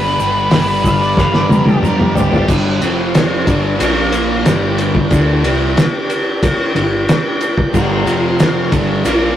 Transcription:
Already playing: G1 G2 D3 G3 B3 D4 G4 B4 D5
0.18 G1 G3 B3 D4 G4, shaker
0.36 shaker
0.51 G1 G2 D3 G3 B3 D4 G4, snare, open hi-hat, shaker
0.84 G1 F5, muted overdriven electric guitar stroke, kick, shaker
1.01 G3 B3 D4 G4 D5, shaker
1.17 G1 F5, kick, snare, shaker
1.34 G3 B3 D4 G4 D5, snare
1.49 F2 G3 B3 D4 G4 A#4, high tom, shaker
1.66 G4, high tom, shaker
1.82 F2 G2 D3 G3 B3 D4 G4 A#4, mid tom, shaker
1.99 G3 B3 D4 G4, mid tom
2.15 G1 G3 B3 C4 D4 G4, floor tom, shaker
2.22 D4 E4
2.28 F4 G4
2.32 G3 B3 D4 G4 A4, floor tom, shaker
2.37 B4 C5
2.42 D5 E5
2.48 G1 G2 D3 G3 F5, kick, crash, shaker
2.81 F1 F2 C3 F3 C4 F4 C5, ride, shaker
3.15 snare, ride, shaker
3.47 G1 G2 D3 G3, kick, ride, shaker
3.80 A#1 A#2 F3 A#3 F4 A#4 F5, ride, shaker
4.12 ride, shaker
4.45 G1 G2 D3 G3 D4 G4 B4 G5, snare, ride, shaker
4.78 ride, shaker
4.95 kick
5.11 D2 D3 A3 D4, kick, ride, shaker
5.44 C2 C3 G3 C4, ride
5.77 snare, ride, shaker
6.10 ride, shaker
6.43 kick, ride, shaker
6.75 G1 G2 D3, ride
7.07 D4 G4 B4 G5, snare, ride, shaker
7.41 ride, shaker
7.58 kick
7.74 G1 G2 D3 G3, kick, crash, shaker
8.06 F1 F2 C3 F3 F4 C5 F5, ride, shaker
8.40 snare, ride, shaker
8.72 G1 G2 D3 G3, kick, ride, shaker
9.04 A#1 A#2 F3 A#3 F4 A#4 F5, ride, shaker

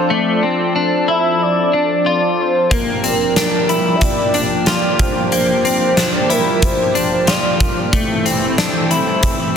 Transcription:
Already playing: F3 C4 D4 F4 A4 C5
0.10 A3 D5
0.43 C4
0.76 D4
1.08 E4 E5
1.42 D5
1.73 D4
2.06 F4 D5
2.41 C5
2.71 F3 A#3 D4 G4 A#4, kick, closed hi-hat
3.04 C4, closed hi-hat
3.36 D4, snare, closed hi-hat
3.69 E4, closed hi-hat
3.96 E5
4.01 D5, kick, closed hi-hat
4.34 D4, closed hi-hat
4.66 F4 D5, snare, closed hi-hat
4.99 C5, kick, closed hi-hat
5.32 A#3, closed hi-hat
5.65 C4, closed hi-hat
5.97 D4, snare, closed hi-hat
6.30 E4 A#4, closed hi-hat
6.62 C5, kick, closed hi-hat
6.95 D4, closed hi-hat
7.27 F4 D5, snare, closed hi-hat
7.60 kick, closed hi-hat
7.93 E3 A3 C4, kick, closed hi-hat
8.25 C4, closed hi-hat
8.58 D4, snare, closed hi-hat
8.91 E4, closed hi-hat
9.23 kick, closed hi-hat

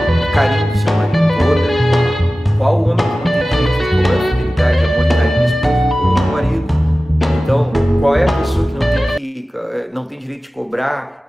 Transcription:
Already playing: G#3 D4 F#4
0.07 E2 B4, cajon slap
0.21 B4, muted fingered electric bass stroke
0.34 G#2 G#4, cajon bass
0.61 cajon slap
0.74 G#2
0.87 E3 G#3 D4 F#4, cajon slap
1.13 E3 D5, cajon slap
1.27 B4, muted fingered electric bass stroke
1.38 F2 B3 D4 G#4, cajon bass
1.42 D5
1.56 B4
1.66 G#4, cajon slap
1.80 B2
1.92 F3 B3 D4 G#4, cajon slap
2.19 F2, cajon slap
2.33 muted fingered electric bass stroke
2.45 G#2, cajon bass
2.72 cajon slap
2.86 A#2
2.98 F3 B3 D4 G#4, cajon slap
3.25 F3 D5, cajon slap
3.39 B4, muted fingered electric bass stroke
3.50 B1 C#3 D#4 A4 D5, cajon bass
3.66 B4
3.78 F#4, cajon slap
3.92 F#2
4.04 B2 D#3 A3 C#4, cajon slap
4.31 B1, cajon slap
4.45 muted fingered electric bass stroke
4.57 D#2 D5, cajon bass, cajon slap
4.74 D5
4.84 D5, cajon slap
4.98 D#2
5.10 B2 D#3 A3 C#4, cajon slap
5.36 B2, cajon slap
5.51 muted fingered electric bass stroke
5.62 B1 C#4 D#4 A4 F#5, cajon bass
5.78 cajon slap
5.90 B5, cajon slap
6.03 F#2
6.16 B2 D#3 A3 C#4, cajon slap
6.42 B1, cajon slap
6.57 muted fingered electric bass stroke
6.69 D#2, cajon bass
6.96 cajon slap
7.09 D#2
7.21 B2 D#3 A3 C#4, cajon slap
7.49 B2, cajon slap
7.62 muted fingered electric bass stroke
7.72 F#1 A#3 E4 G#4, cajon bass
7.90 cajon slap
8.01 cajon slap
8.15 C#2
8.27 F#3 A#3 E4 G#4, cajon slap
8.54 F#1, cajon slap
8.68 muted fingered electric bass stroke
8.81 A#1 D5, cajon bass, cajon slap
8.97 D5
9.07 D5, cajon slap

